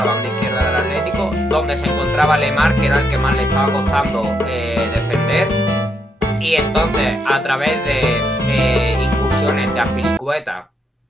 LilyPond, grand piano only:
\new Staff \with { instrumentName = "Grand piano" } { \time 4/4 \key d \minor \tempo 4 = 165 <e e' e''>8 <g g' a'>4 <e e' e''>8 <g g' a'>8 <e e' e''>4 <f f' f''>8 | <f f' f''>4 <f f' f''>4 <a a' c''>8 <a a' c''>4 <e e' e''>8~ | <e e' e''>8 <g g' c''>4 <e e' e''>8 <g g' c''>8 <e e' e''>4 <e e' e''>8 | <e e' e''>4 <e e' e''>4 <g g' bes'>8 <g g' bes'>4 <e e' e''>8 |
r4 <e' g' a'>8 r8 <e' g' a'>8 <e' g' a'>8 <e' g' a'>8 r8 | <f f' f''>4 <f f' f''>4 <a a' c''>8 <a a' c''>4 <e e' e''>8~ | <e e' e''>8 <g g' c''>4 <e e' e''>8 <g g' c''>8 <e e' e''>4 <e e' e''>8 | }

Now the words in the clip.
la banda izquierda del Atlético, donde se encontraba Lemar, que era el que más le estaba costando eh, defender. Y entonces, a través de eh, incursiones de Aspilicueta